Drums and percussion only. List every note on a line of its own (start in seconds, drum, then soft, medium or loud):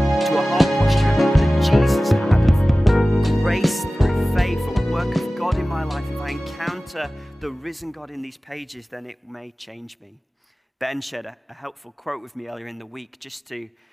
0.21 closed hi-hat medium
0.60 snare loud
0.60 closed hi-hat loud
0.97 closed hi-hat medium
1.18 snare soft
1.35 kick medium
1.35 snare medium
1.73 high tom medium
2.11 mid tom medium
2.31 mid tom medium
2.48 floor tom loud
2.69 floor tom medium
2.87 kick loud
2.87 closed hi-hat medium
3.25 closed hi-hat medium
3.64 snare loud
3.64 closed hi-hat loud
4.01 kick medium
4.01 closed hi-hat medium
4.38 kick medium
4.38 closed hi-hat medium
4.76 kick medium
4.76 closed hi-hat medium
4.99 snare soft
5.15 snare loud
5.15 closed hi-hat medium
5.52 kick loud
5.52 closed hi-hat medium
5.91 closed hi-hat medium
6.28 closed hi-hat medium
6.67 snare loud
6.67 closed hi-hat medium
7.04 closed hi-hat medium
7.41 kick medium
7.41 closed hi-hat medium
7.79 kick medium
7.79 closed hi-hat medium
8.18 snare loud
8.18 closed hi-hat medium
8.39 closed hi-hat medium
8.55 closed hi-hat medium
8.76 kick medium